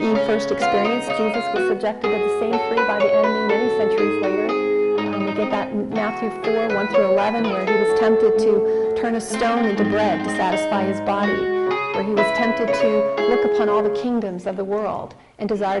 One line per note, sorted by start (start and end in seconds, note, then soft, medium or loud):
0.00 0.14 D#4 medium
0.11 1.06 C#3 medium
0.15 0.62 C#4 medium
0.60 1.05 B3 soft
0.60 0.84 F4 medium
0.85 1.08 D#4 medium
1.07 1.53 C#3 medium
1.07 1.33 D#4 medium
1.34 1.54 F4 medium
1.56 2.01 B3 soft
1.56 1.68 F#4 medium
2.03 3.92 F#2 medium
2.03 2.52 G#4 medium
2.50 2.97 F#3 soft
2.50 2.76 A4 medium
2.77 2.98 B4 medium
2.99 3.46 C#4 soft
2.99 3.22 C#5 medium
3.23 3.48 B4 medium
3.49 3.95 F#3 soft
3.49 3.97 A4 medium
3.97 4.94 G#2 medium
3.97 4.21 G#4 medium
4.23 4.46 F#4 medium
4.44 4.91 C4 soft
4.49 4.96 G#4 medium
4.95 5.41 G#2 soft
4.95 5.02 D#4 medium
5.06 5.10 D#4 soft
5.13 5.17 D#4 medium
5.20 5.25 D#4 soft
5.27 5.32 D#4 soft
5.35 5.40 D#4 soft
5.42 5.90 C4 soft
5.42 5.47 D#4 soft
5.50 5.55 D#4 soft
5.57 5.62 D#4 medium
5.91 7.82 E2 medium
5.95 6.44 F#4 medium
6.42 6.88 E3 soft
6.42 6.65 G#4 medium
6.70 6.92 B4 medium
6.90 7.36 B3 soft
6.94 7.14 C#5 medium
7.18 7.40 B4 medium
7.38 7.85 E3 soft
7.44 7.65 G#4 medium
7.67 9.04 A4 medium
7.88 8.82 F#2 medium
8.36 8.81 A3 soft
8.84 9.28 F#2 soft
9.30 9.75 A3 soft
9.30 9.38 C4 medium
9.41 9.45 C4 medium
9.48 9.52 C4 medium
9.57 9.60 C4 medium
9.63 9.67 C4 medium
9.69 9.74 C4 soft
9.76 10.71 G#2 medium
9.76 9.81 C4 soft
9.85 9.89 C4 soft
9.92 9.96 C4 medium
9.99 10.03 C4 soft
10.05 10.10 C4 medium
10.12 10.17 C4 soft
10.20 10.24 C4 medium
10.25 10.70 G#3 soft
10.25 10.32 C4 medium
10.34 10.39 C4 medium
10.52 11.23 D#4 medium
10.72 11.18 G#2 medium
11.18 11.65 G#3 soft
11.23 11.70 F#4 medium
11.66 12.66 C#3 medium
11.71 11.93 G#4 medium
11.94 12.00 A4 medium
12.16 12.64 E4 soft
12.16 13.17 E4 medium
12.16 12.67 B4 medium
12.67 13.15 C#3 soft
12.67 12.72 C#5 medium
12.73 12.80 B4 medium
12.80 13.37 C#5 medium
13.17 13.66 E4 soft
13.17 14.04 G#4 medium
13.67 14.04 C#3 medium